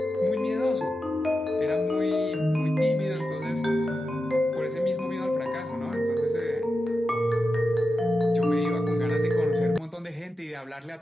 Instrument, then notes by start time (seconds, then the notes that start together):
marimba
Already playing: G2 A4
0.15 C5
0.37 C4
0.58 C5
0.81 F2
1.02 D#4
1.25 D#5
1.47 A4
1.68 D#5
1.90 D#4
2.12 D#5
2.34 D#3
2.55 C4
2.77 C5
2.99 G4
3.20 G2
3.42 A#3
3.64 A#3 G4
3.88 D3
4.09 C4
4.31 C5
4.53 G4
4.76 C5
4.99 C4
5.22 C5
5.46 G2
5.70 A#3
5.93 A#4
6.17 A4
6.39 A#4
6.63 A#3
6.87 A#4
7.09 A#2
7.32 A4
7.54 A#4
7.77 A4
7.98 F3
8.21 A4
8.43 D4
8.65 A#2
8.87 A4
9.10 A#4
9.31 A4
9.53 F3